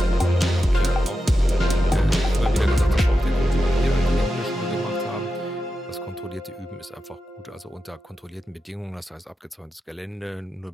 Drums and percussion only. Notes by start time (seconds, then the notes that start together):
0.20 open hi-hat, low woodblock
0.42 snare, clap, closed hi-hat, ride
0.63 kick, closed hi-hat
0.85 closed hi-hat, ride
0.96 low woodblock
1.06 open hi-hat
1.27 kick, closed hi-hat, ride
1.49 closed hi-hat
1.60 snare
1.70 closed hi-hat, ride
1.92 open hi-hat, low woodblock
2.13 snare, clap, closed hi-hat, ride
2.25 low woodblock
2.35 closed hi-hat
2.46 low woodblock
2.56 closed hi-hat, ride
2.78 kick, open hi-hat
2.99 kick, clap